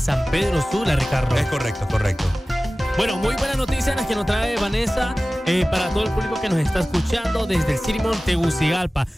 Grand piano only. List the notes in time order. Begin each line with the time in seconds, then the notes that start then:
0.26 B3 D4 E4 G4 B4
0.41 G3 C4 F4 G4 C5
1.01 G3 C4 F4 G4 C5
1.30 G3 C4 F4 G4 C5
2.79 G3 C4 F4 G4 C5
3.68 G3 C4 F4 G4 C5
4.87 B3 C4 E4 G4 B4
5.76 B3 C4 E4 G4 C5
6.06 B3 C4 E4 G4 B4
7.54 B3 C4 E4 G4 B4
8.43 B3 C4 E4 G4 B4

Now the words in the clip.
San Pedro Sula, Ricardo. Es correcto, correcto. Bueno, muy buenas noticias las que nos trae Vanessa eh, para todo el público que nos está escuchando desde el City Mall Tegucigalpa.